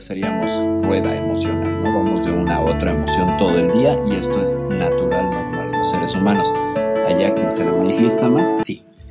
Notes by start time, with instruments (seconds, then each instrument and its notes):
0.22 analog synth pad F#2 C#3 E4 A4, harp A3
0.42 harp E4
0.83 harp A3
1.04 harp E4
1.44 harp A3
1.65 harp E4
1.85 analog synth pad D2 D3 F#4, harp A5
2.06 harp A3
2.26 harp D4
2.47 harp A5
2.67 harp A3
2.87 harp D4
3.08 harp A5
3.28 harp A3
3.48 analog synth pad C#2 C#3 F4 B4, harp B3
3.69 harp C#4
4.10 harp B3
4.30 harp C#4
4.70 harp B3
4.91 harp C#4
5.11 analog synth pad B2 F#3 D4 A4, harp A5
5.32 harp D4
5.53 harp A4
5.73 harp A5
5.93 harp D4
6.14 harp A4
6.34 harp A5
6.55 harp D4
6.75 harp A3, analog synth pad C#4 F#4 A4 E5, soft synth lead C#5
6.95 harp E4
7.36 harp A3
7.57 harp E4, soft synth lead A4
7.97 harp A3
8.18 harp E4
8.38 analog synth pad D4 A4 F#5, harp A5
8.59 harp A3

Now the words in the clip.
seríamos rueda emocional, ¿no? Vamos de una a otra emoción todo el día y esto es natural, normal en los seres humanos. Allá quien se le manifiesta más, sí